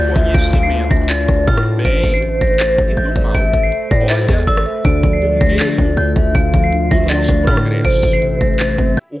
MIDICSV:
0, 0, Header, 1, 8, 480
1, 0, Start_track
1, 0, Key_signature, -1, "minor"
1, 0, Tempo, 375000
1, 444, Time_signature, 4, 2, 24, 8
1, 11516, End_track
2, 0, Start_track
2, 0, Title_t, "Synth bell"
2, 0, Program_c, 0, 98
2, 0, Note_on_c, 0, 91, 93
2, 416, Note_off_c, 0, 91, 0
2, 443, Note_on_c, 0, 98, 105
2, 789, Note_off_c, 0, 98, 0
2, 812, Note_on_c, 0, 96, 86
2, 1143, Note_off_c, 0, 96, 0
2, 1166, Note_on_c, 0, 94, 89
2, 1361, Note_off_c, 0, 94, 0
2, 1406, Note_on_c, 0, 93, 94
2, 1856, Note_off_c, 0, 93, 0
2, 1885, Note_on_c, 0, 89, 89
2, 2080, Note_off_c, 0, 89, 0
2, 2364, Note_on_c, 0, 98, 108
2, 2709, Note_off_c, 0, 98, 0
2, 2733, Note_on_c, 0, 96, 81
2, 3064, Note_off_c, 0, 96, 0
2, 3087, Note_on_c, 0, 94, 78
2, 3281, Note_off_c, 0, 94, 0
2, 3326, Note_on_c, 0, 93, 82
2, 3776, Note_off_c, 0, 93, 0
2, 3807, Note_on_c, 0, 91, 85
2, 4257, Note_off_c, 0, 91, 0
2, 4285, Note_on_c, 0, 98, 107
2, 4630, Note_off_c, 0, 98, 0
2, 4650, Note_on_c, 0, 96, 84
2, 4982, Note_off_c, 0, 96, 0
2, 5005, Note_on_c, 0, 94, 77
2, 5200, Note_off_c, 0, 94, 0
2, 5244, Note_on_c, 0, 93, 94
2, 5695, Note_off_c, 0, 93, 0
2, 5724, Note_on_c, 0, 88, 96
2, 5919, Note_off_c, 0, 88, 0
2, 6206, Note_on_c, 0, 98, 106
2, 6550, Note_off_c, 0, 98, 0
2, 6571, Note_on_c, 0, 96, 82
2, 6903, Note_off_c, 0, 96, 0
2, 6925, Note_on_c, 0, 94, 87
2, 7121, Note_off_c, 0, 94, 0
2, 7166, Note_on_c, 0, 93, 81
2, 7616, Note_off_c, 0, 93, 0
2, 7645, Note_on_c, 0, 91, 92
2, 8096, Note_off_c, 0, 91, 0
2, 8123, Note_on_c, 0, 98, 107
2, 8468, Note_off_c, 0, 98, 0
2, 8492, Note_on_c, 0, 96, 87
2, 8823, Note_off_c, 0, 96, 0
2, 8844, Note_on_c, 0, 94, 92
2, 9039, Note_off_c, 0, 94, 0
2, 9084, Note_on_c, 0, 93, 93
2, 9535, Note_off_c, 0, 93, 0
2, 9565, Note_on_c, 0, 89, 93
2, 9760, Note_off_c, 0, 89, 0
2, 10045, Note_on_c, 0, 98, 111
2, 10390, Note_off_c, 0, 98, 0
2, 10412, Note_on_c, 0, 96, 84
2, 10743, Note_off_c, 0, 96, 0
2, 10765, Note_on_c, 0, 94, 78
2, 10960, Note_off_c, 0, 94, 0
2, 11005, Note_on_c, 0, 93, 82
2, 11455, Note_off_c, 0, 93, 0
2, 11516, End_track
3, 0, Start_track
3, 0, Title_t, "Soft synth lead"
3, 0, Program_c, 1, 80
3, 0, Note_on_c, 1, 74, 115
3, 153, Note_off_c, 1, 74, 0
3, 202, Note_on_c, 1, 76, 91
3, 431, Note_off_c, 1, 76, 0
3, 445, Note_on_c, 1, 77, 115
3, 1121, Note_off_c, 1, 77, 0
3, 1164, Note_on_c, 1, 76, 83
3, 1392, Note_off_c, 1, 76, 0
3, 1402, Note_on_c, 1, 74, 94
3, 1854, Note_off_c, 1, 74, 0
3, 2360, Note_on_c, 1, 72, 122
3, 3991, Note_off_c, 1, 72, 0
3, 4043, Note_on_c, 1, 74, 83
3, 4271, Note_off_c, 1, 74, 0
3, 4286, Note_on_c, 1, 76, 101
3, 4962, Note_off_c, 1, 76, 0
3, 5005, Note_on_c, 1, 74, 88
3, 5232, Note_off_c, 1, 74, 0
3, 5246, Note_on_c, 1, 72, 88
3, 5696, Note_off_c, 1, 72, 0
3, 5722, Note_on_c, 1, 74, 96
3, 5951, Note_off_c, 1, 74, 0
3, 5963, Note_on_c, 1, 76, 86
3, 6191, Note_off_c, 1, 76, 0
3, 6201, Note_on_c, 1, 74, 114
3, 7831, Note_off_c, 1, 74, 0
3, 7883, Note_on_c, 1, 76, 91
3, 8111, Note_off_c, 1, 76, 0
3, 8124, Note_on_c, 1, 77, 113
3, 8801, Note_off_c, 1, 77, 0
3, 8845, Note_on_c, 1, 76, 83
3, 9073, Note_off_c, 1, 76, 0
3, 9081, Note_on_c, 1, 74, 90
3, 9534, Note_off_c, 1, 74, 0
3, 10039, Note_on_c, 1, 72, 125
3, 11516, Note_off_c, 1, 72, 0
3, 11516, End_track
4, 0, Start_track
4, 0, Title_t, "Ambient pad"
4, 0, Program_c, 2, 92
4, 0, Note_on_c, 2, 50, 83
4, 0, Note_on_c, 2, 62, 78
4, 0, Note_on_c, 2, 65, 78
4, 0, Note_on_c, 2, 69, 93
4, 2325, Note_off_c, 2, 50, 0
4, 2325, Note_off_c, 2, 62, 0
4, 2325, Note_off_c, 2, 65, 0
4, 2363, Note_on_c, 2, 76, 96
4, 2364, Note_on_c, 2, 57, 86
4, 2365, Note_on_c, 2, 72, 78
4, 6165, Note_off_c, 2, 76, 0
4, 6166, Note_off_c, 2, 57, 0
4, 6166, Note_off_c, 2, 72, 0
4, 6204, Note_on_c, 2, 50, 84
4, 6204, Note_on_c, 2, 62, 78
4, 6204, Note_on_c, 2, 65, 78
4, 9992, Note_off_c, 2, 69, 0
4, 10006, Note_off_c, 2, 50, 0
4, 10006, Note_off_c, 2, 62, 0
4, 10006, Note_off_c, 2, 65, 0
4, 10043, Note_on_c, 2, 72, 78
4, 10044, Note_on_c, 2, 57, 81
4, 10044, Note_on_c, 2, 69, 76
4, 10044, Note_on_c, 2, 76, 93
4, 11516, Note_off_c, 2, 57, 0
4, 11516, Note_off_c, 2, 69, 0
4, 11516, Note_off_c, 2, 72, 0
4, 11516, Note_off_c, 2, 76, 0
4, 11516, End_track
5, 0, Start_track
5, 0, Title_t, "Clean electric guitar"
5, 0, Program_c, 3, 27
5, 6202, Note_on_c, 3, 50, 101
5, 6452, Note_on_c, 3, 53, 80
5, 6666, Note_off_c, 3, 50, 0
5, 6682, Note_on_c, 3, 50, 81
5, 6924, Note_on_c, 3, 57, 83
5, 7151, Note_off_c, 3, 50, 0
5, 7166, Note_on_c, 3, 50, 97
5, 7409, Note_on_c, 3, 62, 87
5, 7633, Note_off_c, 3, 50, 0
5, 7648, Note_off_c, 3, 53, 0
5, 7648, Note_on_c, 3, 50, 86
5, 7887, Note_on_c, 3, 74, 83
5, 8109, Note_off_c, 3, 50, 0
5, 8124, Note_off_c, 3, 57, 0
5, 8124, Note_on_c, 3, 50, 98
5, 8365, Note_on_c, 3, 53, 87
5, 8589, Note_off_c, 3, 50, 0
5, 8605, Note_on_c, 3, 50, 80
5, 8606, Note_off_c, 3, 62, 0
5, 8848, Note_on_c, 3, 57, 83
5, 9071, Note_off_c, 3, 50, 0
5, 9085, Note_off_c, 3, 74, 0
5, 9086, Note_on_c, 3, 50, 94
5, 9329, Note_on_c, 3, 62, 83
5, 9544, Note_off_c, 3, 50, 0
5, 9559, Note_on_c, 3, 50, 89
5, 9564, Note_off_c, 3, 53, 0
5, 9809, Note_on_c, 3, 74, 85
5, 10040, Note_on_c, 3, 48, 111
5, 10042, Note_off_c, 3, 50, 0
5, 10046, Note_off_c, 3, 57, 0
5, 10046, Note_off_c, 3, 74, 0
5, 10047, Note_off_c, 3, 62, 0
5, 10286, Note_on_c, 3, 52, 85
5, 10510, Note_off_c, 3, 48, 0
5, 10526, Note_on_c, 3, 48, 89
5, 10767, Note_on_c, 3, 57, 82
5, 10991, Note_off_c, 3, 48, 0
5, 11006, Note_on_c, 3, 48, 88
5, 11243, Note_on_c, 3, 60, 96
5, 11477, Note_off_c, 3, 48, 0
5, 11485, Note_off_c, 3, 52, 0
5, 11516, Note_off_c, 3, 57, 0
5, 11516, Note_off_c, 3, 60, 0
5, 11516, End_track
6, 0, Start_track
6, 0, Title_t, "808-style bass"
6, 0, Program_c, 4, 38
6, 0, Note_on_c, 4, 38, 109
6, 194, Note_off_c, 4, 38, 0
6, 205, Note_on_c, 4, 38, 103
6, 435, Note_off_c, 4, 38, 0
6, 444, Note_on_c, 4, 38, 121
6, 674, Note_off_c, 4, 38, 0
6, 685, Note_on_c, 4, 38, 105
6, 1145, Note_off_c, 4, 38, 0
6, 1165, Note_on_c, 4, 38, 106
6, 1625, Note_off_c, 4, 38, 0
6, 1644, Note_on_c, 4, 38, 102
6, 1874, Note_off_c, 4, 38, 0
6, 1884, Note_on_c, 4, 45, 108
6, 2345, Note_off_c, 4, 45, 0
6, 2364, Note_on_c, 4, 33, 118
6, 2594, Note_off_c, 4, 33, 0
6, 2604, Note_on_c, 4, 33, 109
6, 3065, Note_off_c, 4, 33, 0
6, 3085, Note_on_c, 4, 33, 109
6, 3545, Note_off_c, 4, 33, 0
6, 3564, Note_on_c, 4, 33, 105
6, 3794, Note_off_c, 4, 33, 0
6, 3804, Note_on_c, 4, 33, 107
6, 4034, Note_off_c, 4, 33, 0
6, 4044, Note_on_c, 4, 33, 107
6, 4274, Note_off_c, 4, 33, 0
6, 4283, Note_on_c, 4, 33, 120
6, 4514, Note_off_c, 4, 33, 0
6, 4523, Note_on_c, 4, 33, 105
6, 4754, Note_off_c, 4, 33, 0
6, 5004, Note_on_c, 4, 45, 108
6, 5465, Note_off_c, 4, 45, 0
6, 5484, Note_on_c, 4, 40, 104
6, 5714, Note_off_c, 4, 40, 0
6, 5724, Note_on_c, 4, 33, 107
6, 5954, Note_off_c, 4, 33, 0
6, 6203, Note_on_c, 4, 38, 117
6, 6434, Note_off_c, 4, 38, 0
6, 6444, Note_on_c, 4, 38, 104
6, 6905, Note_off_c, 4, 38, 0
6, 6925, Note_on_c, 4, 38, 111
6, 7155, Note_off_c, 4, 38, 0
6, 7403, Note_on_c, 4, 38, 106
6, 7634, Note_off_c, 4, 38, 0
6, 7643, Note_on_c, 4, 38, 110
6, 7874, Note_off_c, 4, 38, 0
6, 7884, Note_on_c, 4, 38, 107
6, 8115, Note_off_c, 4, 38, 0
6, 8124, Note_on_c, 4, 38, 119
6, 8354, Note_off_c, 4, 38, 0
6, 8364, Note_on_c, 4, 38, 105
6, 8825, Note_off_c, 4, 38, 0
6, 8845, Note_on_c, 4, 38, 110
6, 9305, Note_off_c, 4, 38, 0
6, 9324, Note_on_c, 4, 38, 106
6, 9554, Note_off_c, 4, 38, 0
6, 9564, Note_on_c, 4, 45, 105
6, 10025, Note_off_c, 4, 45, 0
6, 10044, Note_on_c, 4, 33, 123
6, 10274, Note_off_c, 4, 33, 0
6, 10284, Note_on_c, 4, 33, 106
6, 10745, Note_off_c, 4, 33, 0
6, 10766, Note_on_c, 4, 33, 107
6, 11226, Note_off_c, 4, 33, 0
6, 11244, Note_on_c, 4, 33, 106
6, 11474, Note_off_c, 4, 33, 0
6, 11516, End_track
7, 0, Start_track
7, 0, Title_t, "Downlifter"
7, 0, Program_c, 5, 103
7, 0, Note_on_c, 5, 60, 87
7, 2364, Note_off_c, 5, 60, 0
7, 11516, End_track
8, 0, Start_track
8, 0, Title_t, "Drums"
8, 204, Note_on_c, 9, 36, 104
8, 205, Note_on_c, 9, 42, 83
8, 332, Note_off_c, 9, 36, 0
8, 333, Note_off_c, 9, 42, 0
8, 444, Note_on_c, 9, 36, 110
8, 444, Note_on_c, 9, 42, 83
8, 572, Note_off_c, 9, 36, 0
8, 572, Note_off_c, 9, 42, 0
8, 684, Note_on_c, 9, 36, 106
8, 685, Note_on_c, 9, 42, 78
8, 812, Note_off_c, 9, 36, 0
8, 813, Note_off_c, 9, 42, 0
8, 925, Note_on_c, 9, 42, 88
8, 1053, Note_off_c, 9, 42, 0
8, 1164, Note_on_c, 9, 42, 73
8, 1165, Note_on_c, 9, 36, 109
8, 1244, Note_off_c, 9, 42, 0
8, 1244, Note_on_c, 9, 42, 56
8, 1293, Note_off_c, 9, 36, 0
8, 1325, Note_off_c, 9, 42, 0
8, 1325, Note_on_c, 9, 42, 42
8, 1403, Note_on_c, 9, 39, 127
8, 1405, Note_off_c, 9, 42, 0
8, 1405, Note_on_c, 9, 42, 87
8, 1531, Note_off_c, 9, 39, 0
8, 1533, Note_off_c, 9, 42, 0
8, 1644, Note_on_c, 9, 36, 105
8, 1644, Note_on_c, 9, 37, 70
8, 1644, Note_on_c, 9, 42, 82
8, 1772, Note_off_c, 9, 36, 0
8, 1772, Note_off_c, 9, 37, 0
8, 1772, Note_off_c, 9, 42, 0
8, 1884, Note_on_c, 9, 36, 107
8, 1886, Note_on_c, 9, 42, 88
8, 2012, Note_off_c, 9, 36, 0
8, 2012, Note_on_c, 9, 37, 99
8, 2014, Note_off_c, 9, 42, 0
8, 2125, Note_on_c, 9, 46, 60
8, 2140, Note_off_c, 9, 37, 0
8, 2253, Note_off_c, 9, 46, 0
8, 2364, Note_on_c, 9, 36, 110
8, 2364, Note_on_c, 9, 42, 80
8, 2492, Note_off_c, 9, 36, 0
8, 2492, Note_off_c, 9, 42, 0
8, 2604, Note_on_c, 9, 36, 104
8, 2605, Note_on_c, 9, 42, 81
8, 2732, Note_off_c, 9, 36, 0
8, 2733, Note_off_c, 9, 42, 0
8, 2845, Note_on_c, 9, 42, 92
8, 2973, Note_off_c, 9, 42, 0
8, 3084, Note_on_c, 9, 42, 70
8, 3085, Note_on_c, 9, 36, 112
8, 3164, Note_off_c, 9, 42, 0
8, 3164, Note_on_c, 9, 42, 56
8, 3213, Note_off_c, 9, 36, 0
8, 3244, Note_off_c, 9, 42, 0
8, 3244, Note_on_c, 9, 42, 42
8, 3322, Note_on_c, 9, 39, 125
8, 3324, Note_off_c, 9, 42, 0
8, 3324, Note_on_c, 9, 42, 91
8, 3450, Note_off_c, 9, 39, 0
8, 3452, Note_off_c, 9, 42, 0
8, 3562, Note_on_c, 9, 42, 81
8, 3563, Note_on_c, 9, 36, 105
8, 3690, Note_off_c, 9, 42, 0
8, 3691, Note_off_c, 9, 36, 0
8, 3805, Note_on_c, 9, 42, 86
8, 3933, Note_off_c, 9, 42, 0
8, 4043, Note_on_c, 9, 42, 82
8, 4044, Note_on_c, 9, 36, 104
8, 4171, Note_off_c, 9, 42, 0
8, 4172, Note_off_c, 9, 36, 0
8, 4283, Note_on_c, 9, 36, 110
8, 4283, Note_on_c, 9, 42, 81
8, 4411, Note_off_c, 9, 36, 0
8, 4411, Note_off_c, 9, 42, 0
8, 4523, Note_on_c, 9, 36, 101
8, 4524, Note_on_c, 9, 42, 80
8, 4651, Note_off_c, 9, 36, 0
8, 4652, Note_off_c, 9, 42, 0
8, 4763, Note_on_c, 9, 42, 91
8, 4891, Note_off_c, 9, 42, 0
8, 5003, Note_on_c, 9, 42, 44
8, 5004, Note_on_c, 9, 36, 106
8, 5004, Note_on_c, 9, 46, 57
8, 5130, Note_off_c, 9, 42, 0
8, 5130, Note_on_c, 9, 42, 71
8, 5132, Note_off_c, 9, 36, 0
8, 5132, Note_off_c, 9, 46, 0
8, 5242, Note_on_c, 9, 39, 127
8, 5244, Note_off_c, 9, 42, 0
8, 5244, Note_on_c, 9, 42, 88
8, 5370, Note_off_c, 9, 39, 0
8, 5372, Note_off_c, 9, 42, 0
8, 5483, Note_on_c, 9, 36, 104
8, 5483, Note_on_c, 9, 37, 70
8, 5484, Note_on_c, 9, 42, 51
8, 5548, Note_off_c, 9, 42, 0
8, 5548, Note_on_c, 9, 42, 63
8, 5610, Note_off_c, 9, 42, 0
8, 5610, Note_on_c, 9, 42, 76
8, 5611, Note_off_c, 9, 36, 0
8, 5611, Note_off_c, 9, 37, 0
8, 5667, Note_off_c, 9, 42, 0
8, 5667, Note_on_c, 9, 42, 86
8, 5723, Note_on_c, 9, 36, 109
8, 5725, Note_off_c, 9, 42, 0
8, 5725, Note_on_c, 9, 42, 89
8, 5850, Note_on_c, 9, 37, 103
8, 5851, Note_off_c, 9, 36, 0
8, 5853, Note_off_c, 9, 42, 0
8, 5964, Note_on_c, 9, 46, 59
8, 5978, Note_off_c, 9, 37, 0
8, 6092, Note_off_c, 9, 46, 0
8, 6203, Note_on_c, 9, 36, 111
8, 6203, Note_on_c, 9, 42, 78
8, 6331, Note_off_c, 9, 36, 0
8, 6331, Note_off_c, 9, 42, 0
8, 6444, Note_on_c, 9, 36, 105
8, 6444, Note_on_c, 9, 42, 78
8, 6572, Note_off_c, 9, 36, 0
8, 6572, Note_off_c, 9, 42, 0
8, 6684, Note_on_c, 9, 42, 87
8, 6812, Note_off_c, 9, 42, 0
8, 6924, Note_on_c, 9, 42, 74
8, 6925, Note_on_c, 9, 36, 108
8, 7004, Note_off_c, 9, 42, 0
8, 7004, Note_on_c, 9, 42, 59
8, 7053, Note_off_c, 9, 36, 0
8, 7083, Note_off_c, 9, 42, 0
8, 7083, Note_on_c, 9, 42, 41
8, 7162, Note_on_c, 9, 39, 127
8, 7164, Note_off_c, 9, 42, 0
8, 7164, Note_on_c, 9, 42, 90
8, 7290, Note_off_c, 9, 39, 0
8, 7292, Note_off_c, 9, 42, 0
8, 7402, Note_on_c, 9, 42, 82
8, 7403, Note_on_c, 9, 36, 104
8, 7530, Note_off_c, 9, 42, 0
8, 7531, Note_off_c, 9, 36, 0
8, 7645, Note_on_c, 9, 42, 85
8, 7773, Note_off_c, 9, 42, 0
8, 7884, Note_on_c, 9, 36, 106
8, 7884, Note_on_c, 9, 42, 79
8, 8012, Note_off_c, 9, 36, 0
8, 8012, Note_off_c, 9, 42, 0
8, 8123, Note_on_c, 9, 42, 81
8, 8124, Note_on_c, 9, 36, 109
8, 8251, Note_off_c, 9, 42, 0
8, 8252, Note_off_c, 9, 36, 0
8, 8364, Note_on_c, 9, 36, 105
8, 8364, Note_on_c, 9, 42, 80
8, 8492, Note_off_c, 9, 36, 0
8, 8492, Note_off_c, 9, 42, 0
8, 8605, Note_on_c, 9, 42, 90
8, 8733, Note_off_c, 9, 42, 0
8, 8844, Note_on_c, 9, 42, 72
8, 8845, Note_on_c, 9, 36, 111
8, 8924, Note_off_c, 9, 42, 0
8, 8924, Note_on_c, 9, 42, 56
8, 8973, Note_off_c, 9, 36, 0
8, 9004, Note_off_c, 9, 42, 0
8, 9004, Note_on_c, 9, 42, 42
8, 9083, Note_on_c, 9, 39, 124
8, 9085, Note_off_c, 9, 42, 0
8, 9085, Note_on_c, 9, 42, 87
8, 9211, Note_off_c, 9, 39, 0
8, 9213, Note_off_c, 9, 42, 0
8, 9323, Note_on_c, 9, 37, 69
8, 9323, Note_on_c, 9, 42, 79
8, 9324, Note_on_c, 9, 36, 99
8, 9451, Note_off_c, 9, 37, 0
8, 9451, Note_off_c, 9, 42, 0
8, 9452, Note_off_c, 9, 36, 0
8, 9564, Note_on_c, 9, 36, 108
8, 9566, Note_on_c, 9, 42, 88
8, 9691, Note_on_c, 9, 37, 106
8, 9692, Note_off_c, 9, 36, 0
8, 9694, Note_off_c, 9, 42, 0
8, 9805, Note_on_c, 9, 46, 60
8, 9819, Note_off_c, 9, 37, 0
8, 9933, Note_off_c, 9, 46, 0
8, 10044, Note_on_c, 9, 36, 109
8, 10044, Note_on_c, 9, 42, 78
8, 10172, Note_off_c, 9, 36, 0
8, 10172, Note_off_c, 9, 42, 0
8, 10284, Note_on_c, 9, 36, 107
8, 10285, Note_on_c, 9, 42, 80
8, 10412, Note_off_c, 9, 36, 0
8, 10413, Note_off_c, 9, 42, 0
8, 10525, Note_on_c, 9, 42, 91
8, 10653, Note_off_c, 9, 42, 0
8, 10764, Note_on_c, 9, 42, 74
8, 10765, Note_on_c, 9, 36, 110
8, 10844, Note_off_c, 9, 42, 0
8, 10844, Note_on_c, 9, 42, 57
8, 10893, Note_off_c, 9, 36, 0
8, 10924, Note_off_c, 9, 42, 0
8, 10924, Note_on_c, 9, 42, 42
8, 11002, Note_on_c, 9, 39, 127
8, 11004, Note_off_c, 9, 42, 0
8, 11004, Note_on_c, 9, 42, 89
8, 11130, Note_off_c, 9, 39, 0
8, 11132, Note_off_c, 9, 42, 0
8, 11242, Note_on_c, 9, 42, 81
8, 11244, Note_on_c, 9, 36, 103
8, 11370, Note_off_c, 9, 42, 0
8, 11372, Note_off_c, 9, 36, 0
8, 11516, End_track
0, 0, End_of_file